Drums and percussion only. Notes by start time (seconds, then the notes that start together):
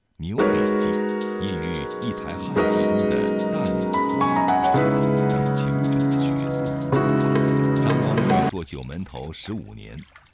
0.39 shaker
0.54 shaker
0.65 shaker
0.81 shaker
0.93 shaker
1.09 shaker
1.21 shaker
1.48 shaker
1.63 shaker
1.75 shaker
1.90 shaker
2.02 shaker
2.17 shaker
2.29 shaker
2.45 shaker
2.57 shaker
2.72 shaker
2.83 shaker
2.98 shaker
3.11 shaker
3.27 shaker
3.39 shaker
3.66 shaker
3.81 shaker
3.93 shaker
4.09 shaker
4.20 shaker
4.35 shaker
4.48 shaker
4.63 shaker
4.75 shaker
4.90 shaker
5.02 shaker
5.17 shaker
5.30 shaker
5.45 shaker
5.57 shaker
5.84 shaker
6.00 shaker
6.11 shaker
6.27 shaker
6.39 shaker
6.54 shaker
6.66 shaker
6.81 shaker
6.93 shaker
7.09 shaker
7.20 shaker
7.35 cross-stick, shaker
7.48 shaker
7.64 shaker
7.76 shaker
7.90 cross-stick, shaker
8.02 shaker
8.18 cross-stick, shaker
8.30 cross-stick, shaker
8.45 shaker